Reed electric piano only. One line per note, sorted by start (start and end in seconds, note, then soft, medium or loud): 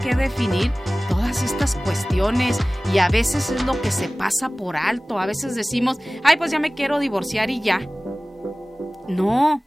0.12 0.21 G3 medium
0.12 0.21 D4 medium
0.12 0.22 F4 medium
0.12 0.22 B4 loud
0.50 0.58 G3 medium
0.50 0.58 D4 medium
0.50 0.58 F4 medium
0.50 0.58 B4 loud
0.86 0.96 G3 medium
0.86 0.96 D4 medium
0.86 0.96 F4 medium
0.86 0.96 B4 medium
1.25 1.32 G3 medium
1.25 1.32 D4 medium
1.25 1.32 F4 medium
1.25 1.33 B4 medium
1.50 1.57 G3 medium
1.50 1.57 D4 medium
1.50 1.57 F4 medium
1.50 1.57 B4 loud
1.75 1.87 G3 medium
1.75 1.87 D4 medium
1.75 1.87 F4 medium
1.75 1.87 B4 medium
2.10 2.20 G3 medium
2.10 2.20 D4 medium
2.10 2.20 F4 medium
2.10 2.20 B4 loud
2.49 2.56 G3 medium
2.49 2.57 D4 medium
2.49 2.57 F4 medium
2.49 2.57 B4 loud
2.85 2.94 G3 medium
2.85 2.94 D4 medium
2.85 2.94 F4 medium
2.85 2.95 B4 medium
3.23 3.31 G3 medium
3.23 3.31 D4 medium
3.23 3.31 F4 medium
3.23 3.31 B4 medium
3.48 3.55 G3 medium
3.48 3.56 D4 medium
3.48 3.56 F4 medium
3.48 3.56 B4 medium
3.73 3.80 G3 medium
3.73 3.80 D4 medium
3.73 3.80 F4 medium
3.73 3.81 B4 loud
3.97 4.05 G3 medium
3.97 4.05 D4 medium
3.97 4.05 F4 medium
3.97 4.05 B4 medium
4.08 4.18 A3 medium
4.08 4.18 C4 medium
4.08 4.18 B4 medium
4.47 4.55 A3 medium
4.47 4.55 C4 medium
4.47 4.55 G4 medium
4.47 4.55 B4 medium
4.83 4.92 A3 medium
4.83 4.93 C4 medium
4.83 4.93 G4 medium
4.83 4.93 B4 medium
5.21 5.29 A3 medium
5.21 5.29 C4 medium
5.21 5.29 G4 medium
5.21 5.29 B4 medium
5.46 5.54 A3 medium
5.46 5.54 C4 medium
5.46 5.54 G4 medium
5.46 5.54 B4 medium
5.71 5.83 A3 medium
5.71 5.83 C4 medium
5.71 5.83 G4 medium
5.71 5.84 B4 medium
6.06 6.16 A3 medium
6.06 6.16 C4 medium
6.06 6.16 G4 medium
6.06 6.16 B4 medium
6.45 6.53 A3 medium
6.45 6.53 C4 medium
6.45 6.53 G4 medium
6.45 6.53 B4 medium
6.81 6.91 A3 medium
6.81 6.91 C4 medium
6.81 6.91 G4 medium
6.81 6.91 B4 medium
7.20 7.27 A3 medium
7.20 7.27 C4 medium
7.20 7.28 G4 medium
7.20 7.28 B4 medium
7.45 7.52 A3 medium
7.45 7.52 C4 medium
7.45 7.52 G4 medium
7.45 7.52 B4 medium
7.69 7.79 A3 medium
7.69 7.79 C4 medium
7.69 7.79 G4 medium
7.69 7.79 B4 medium
8.05 8.15 G3 medium
8.05 8.15 D4 medium
8.05 8.15 F4 medium
8.05 8.15 B4 medium
8.44 8.51 G3 medium
8.44 8.51 D4 medium
8.44 8.52 F4 medium
8.44 8.52 B4 medium
8.79 8.89 G3 medium
8.79 8.89 D4 medium
8.79 8.89 F4 medium
8.79 8.89 B4 medium
9.18 9.26 G3 medium
9.18 9.26 D4 medium
9.18 9.26 F4 medium
9.18 9.26 B4 medium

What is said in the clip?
que definir todas estas cuestiones y a veces es lo que se pasa por alto. A veces decimos, ay, pues ya me quiero divorciar y ya. No,